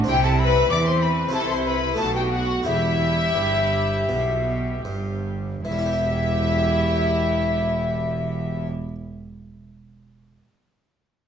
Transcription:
0.04 0.69 C2 loud
0.04 1.27 C4 medium
0.04 1.28 E4 medium
0.08 0.69 C3 loud
0.08 0.66 C3 medium
0.08 0.71 E4 medium
0.08 0.23 G4 loud
0.08 0.22 G5 loud
0.08 0.23 G5 loud
0.23 0.30 A4 medium
0.23 0.39 A5 loud
0.23 0.41 A5 medium
0.39 0.70 B4 loud
0.39 0.70 B5 loud
0.39 0.69 B5 loud
0.70 1.32 E2 medium
0.70 1.32 E3 medium
0.70 1.30 E3 medium
0.70 1.34 C4 medium
0.70 0.77 D5 loud
0.70 0.85 D6 loud
0.70 0.86 D6 loud
0.86 1.02 C5 medium
0.86 1.04 C6 medium
0.86 1.02 C6 loud
1.01 1.34 B4 loud
1.01 1.09 B5 loud
1.01 1.34 B5 loud
1.29 1.94 C4 medium
1.29 1.95 E4 medium
1.29 1.96 F#4 medium
1.33 1.97 C2 medium
1.33 1.94 C3 medium
1.33 1.97 C3 medium
1.33 1.98 E4 medium
1.33 1.49 A4 loud
1.33 1.49 A5 loud
1.33 1.41 A5 loud
1.50 1.66 C5 loud
1.50 1.66 C6 medium
1.50 1.57 C6 loud
1.66 1.99 B4 medium
1.66 1.98 B5 loud
1.66 1.74 B5 loud
1.94 2.62 A3 medium
1.94 2.63 D#4 medium
1.94 2.64 F#4 medium
1.94 2.15 A4 medium
1.94 2.04 A5 loud
1.98 2.65 B1 medium
1.98 2.65 B2 medium
1.98 2.62 B2 medium
1.98 2.67 F#4 medium
1.98 2.15 A5 loud
2.15 2.32 G4 medium
2.15 2.22 G5 medium
2.15 2.32 G5 medium
2.32 2.65 F#4 medium
2.32 2.39 F#5 medium
2.32 2.66 F#5 loud
2.63 3.35 E1 medium
2.63 3.35 E2 medium
2.63 3.33 E2 medium
2.63 5.60 E4 medium
2.63 4.81 E4 loud
2.63 5.60 G4 medium
2.63 5.35 G4 medium
2.63 4.81 E5 loud
2.63 4.82 E5 loud
3.35 4.08 G1 medium
3.35 4.05 G2 medium
3.35 4.08 G2 medium
4.09 4.84 B1 medium
4.09 4.81 B2 medium
4.09 4.84 B2 medium
4.85 5.64 G1 medium
4.85 5.63 G2 medium
4.85 5.61 G2 medium
5.64 8.67 E1 medium
5.64 8.67 E2 medium
5.64 8.67 E3 medium
5.64 8.67 E4 medium
5.64 8.67 G4 medium
5.64 8.67 E5 loud
5.64 8.67 E5 medium
5.72 8.74 G3 medium
5.79 8.81 E4 medium
5.86 8.88 G4 medium
5.93 8.95 E5 medium

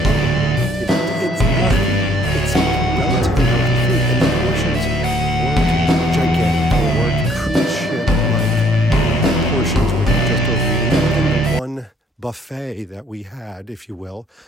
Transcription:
0.00 0.90 D5 medium
0.05 0.54 D1 medium
0.05 0.56 D2 loud
0.05 kick loud
0.05 open hi-hat medium
0.57 0.85 B0 medium
0.57 0.82 B1 medium
0.57 open hi-hat medium
0.88 1.74 E5 medium
0.88 snare loud
0.88 open hi-hat medium
1.40 1.69 B0 medium
1.40 1.70 B1 loud
1.40 kick loud
1.40 open hi-hat medium
1.70 2.19 G1 medium
1.70 2.22 G2 loud
1.70 2.29 D5 medium
1.70 kick loud
1.70 open hi-hat medium
2.23 3.03 D1 medium
2.23 3.05 D2 loud
2.23 open hi-hat medium
2.29 2.57 C#5 medium
2.54 3.18 F#5 medium
2.54 snare loud
2.54 open hi-hat medium
3.06 3.35 B0 medium
3.06 3.31 B1 medium
3.06 snare medium
3.22 floor tom medium
3.36 4.16 B0 medium
3.36 4.19 B1 loud
3.36 4.79 D5 medium
3.36 kick loud
3.36 open hi-hat medium
3.89 open hi-hat medium
4.20 5.53 D1 medium
4.20 5.55 D2 loud
4.20 snare loud
4.20 open hi-hat medium
4.74 5.04 E5 medium
4.74 open hi-hat medium
5.04 6.73 F#5 medium
5.04 open hi-hat medium
5.56 6.67 E1 medium
5.56 6.70 E2 loud
5.56 kick loud
5.56 open hi-hat medium
5.87 snare loud
5.87 open hi-hat medium
6.40 open hi-hat medium
6.71 7.20 D1 medium
6.71 7.22 D2 loud
6.71 6.91 F5 medium
6.71 kick loud
6.71 open hi-hat medium
6.91 7.22 E5 medium
7.22 7.53 B0 medium
7.22 7.48 B1 medium
7.22 open hi-hat medium
7.26 9.73 D5 medium
7.54 snare loud
7.54 open hi-hat medium
8.07 8.88 A1 medium
8.07 8.90 A2 loud
8.07 kick loud
8.07 open hi-hat medium
8.39 open hi-hat medium
8.90 9.20 D1 loud
8.90 9.21 D2 loud
8.90 kick loud
8.90 open hi-hat medium
9.21 9.72 E1 medium
9.21 9.74 E2 loud
9.21 snare loud
9.21 open hi-hat medium
9.75 10.05 G1 medium
9.75 10.05 G2 loud
9.75 kick loud
9.75 open hi-hat medium
10.06 10.86 B0 medium
10.06 10.89 B1 loud
10.06 11.48 D5 medium
10.06 kick medium
10.06 open hi-hat medium
10.60 open hi-hat medium
10.89 11.59 D1 medium
10.89 11.59 D2 loud
10.89 snare loud
10.89 open hi-hat medium
11.44 11.59 E5 loud
11.44 open hi-hat medium

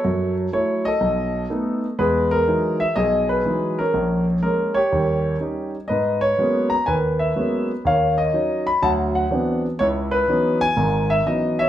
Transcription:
0.00 0.83 A4 medium
0.00 0.34 C#5 medium
0.05 0.47 F#2 medium
0.05 0.47 F#3 medium
0.53 0.87 F#3 medium
0.53 0.87 A3 soft
0.53 0.87 E4 medium
0.53 0.87 C#5 medium
0.85 1.80 A4 medium
0.85 1.46 D#5 loud
1.01 1.44 B1 medium
1.50 1.85 A3 medium
1.50 1.85 B3 soft
1.50 1.85 D#4 medium
1.99 2.41 E2 medium
1.99 2.41 G#3 medium
1.99 2.93 G#4 medium
1.99 2.33 B4 medium
2.31 2.77 A#4 loud
2.47 2.82 E3 medium
2.47 2.82 F#3 soft
2.47 2.82 G#3 soft
2.47 2.82 D#4 medium
2.80 2.95 E5 medium
2.96 3.39 B1 medium
2.96 3.91 G#4 medium
2.96 3.27 D#5 loud
3.29 3.80 B4 medium
3.45 3.80 E3 medium
3.45 3.80 F#3 soft
3.45 3.80 G#3 soft
3.45 3.80 D#4 medium
3.79 4.42 C#4 medium
3.79 4.24 A#4 medium
3.94 4.37 A#1 medium
4.43 4.77 G#3 medium
4.43 4.77 A#3 soft
4.43 4.78 C#4 medium
4.43 4.77 A#4 medium
4.74 5.70 G4 medium
4.74 5.36 C#5 loud
4.92 5.34 D#2 medium
4.92 5.35 G3 medium
5.40 5.75 G3 soft
5.40 5.75 C#4 soft
5.40 5.75 D#4 medium
5.88 6.32 G#2 medium
5.88 6.83 B4 medium
5.88 6.19 D#5 medium
6.21 6.67 C#5 loud
6.38 6.72 F#3 soft
6.38 6.73 G#3 soft
6.38 6.73 A#3 soft
6.38 6.73 B3 soft
6.38 6.73 C#4 medium
6.70 6.87 A#5 medium
6.86 7.30 D#2 medium
6.86 7.81 B4 medium
6.86 6.94 G#5 medium
7.19 7.65 E5 medium
7.36 7.70 F#3 soft
7.36 7.70 G#3 soft
7.36 7.70 A#3 soft
7.36 7.70 B3 soft
7.36 7.70 C#4 medium
7.85 8.27 D#2 medium
7.85 8.79 C#5 medium
7.85 8.19 F5 medium
8.18 8.68 D#5 medium
8.33 8.68 F#3 medium
8.33 8.68 C#4 soft
8.33 8.68 D#4 medium
8.67 8.83 B5 medium
8.82 9.25 D2 medium
8.82 9.25 F#3 medium
8.82 9.14 F#5 medium
8.82 8.90 A5 loud
9.15 9.61 F#5 medium
9.31 9.65 E3 medium
9.31 9.65 F#3 soft
9.31 9.65 B3 soft
9.31 9.66 C4 soft
9.31 9.66 D4 medium
9.79 10.22 C#2 medium
9.79 10.74 E4 medium
9.79 9.87 C#5 loud
10.11 10.57 B4 medium
10.28 10.63 E3 medium
10.28 10.63 F#3 soft
10.28 10.63 B3 medium
10.28 10.63 C#4 medium
10.28 10.63 D#4 medium
10.61 11.12 G#5 loud
10.77 11.19 G#1 medium
10.77 11.20 G#2 medium
11.10 11.27 E5 medium
11.26 11.61 E3 medium
11.26 11.61 F#3 soft
11.26 11.61 B3 soft
11.26 11.61 C#4 soft
11.26 11.61 D#4 medium
11.26 11.60 D#5 medium
11.59 11.69 C#5 medium
11.59 11.69 E5 loud

